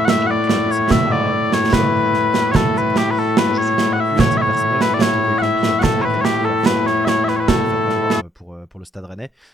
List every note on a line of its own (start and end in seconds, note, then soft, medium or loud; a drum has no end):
0.00 8.22 A2 medium
0.00 8.22 A3 medium
0.00 8.22 E4 medium
0.05 0.09 F#5 loud
0.05 snare loud
0.09 0.27 E5 loud
0.27 0.71 D5 medium
0.27 0.30 F#5 medium
0.49 snare medium
0.71 0.91 C#5 medium
0.90 1.12 E5 loud
0.90 concert bass drum medium
0.90 snare loud
1.12 1.53 D5 medium
1.52 1.73 C#5 medium
1.52 snare medium
1.73 2.52 B4 medium
1.73 concert bass drum medium
1.73 snare loud
2.14 snare soft
2.34 snare medium
2.52 2.56 C#5 medium
2.52 concert bass drum medium
2.52 snare medium
2.56 2.77 A4 medium
2.77 2.98 B4 medium
2.96 3.11 G4 medium
2.96 snare medium
3.11 3.19 B4 medium
3.19 3.38 A4 medium
3.37 3.58 B4 medium
3.37 snare loud
3.58 3.93 C#5 medium
3.78 snare medium
3.93 4.00 F#5 medium
4.00 4.20 E5 medium
4.19 4.37 C#5 loud
4.19 concert bass drum medium
4.19 snare medium
4.37 4.41 E5 medium
4.41 4.82 C#5 medium
4.81 4.94 B4 medium
4.81 snare medium
4.94 5.01 D5 medium
5.01 5.38 C#5 medium
5.01 snare loud
5.38 5.79 E5 medium
5.38 5.42 F#5 medium
5.42 snare soft
5.63 snare medium
5.79 6.02 A4 medium
5.79 5.83 F#5 medium
5.84 concert bass drum medium
5.84 snare medium
6.02 6.21 B4 medium
6.02 6.05 C#5 medium
6.21 6.45 G4 medium
6.21 6.25 C#5 medium
6.21 snare medium
6.45 6.66 A4 medium
6.66 6.87 B4 medium
6.66 snare loud
6.87 7.05 C#5 medium
6.87 snare soft
7.05 7.24 C#5 medium
7.05 7.08 E5 medium
7.05 snare medium
7.24 7.29 E5 medium
7.24 snare soft
7.29 7.36 B4 medium
7.36 7.48 B4 medium
7.36 7.40 C#5 medium
7.48 8.22 A4 medium
7.48 concert bass drum medium
7.48 snare loud
7.89 snare soft
8.10 snare medium